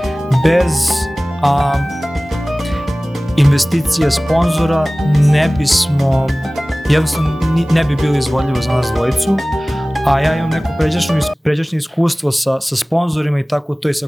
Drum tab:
HH |xxxxx-x-x-xxxxx-|xxx-xxxxxxx-x-x-|xxxxx-x-x-xxxxx-|xxx-xxxxxxx-x-x-|
SD |r-r-r-r-r-r-r--r|r-r-r-r-r-r-r--r|r-r-r-r-r-r-r--r|r-r-r-r-r-r-r--r|
BD |o--oo--oo--oo--o|o--oo--oo--oo--o|o--oo--oo--oo--o|o--oo--oo--oo--o|

HH |xxxxx-x-x-xxxxx-|
SD |r-r-r-r-r-r-r--r|
BD |o--oo--oo--oo--o|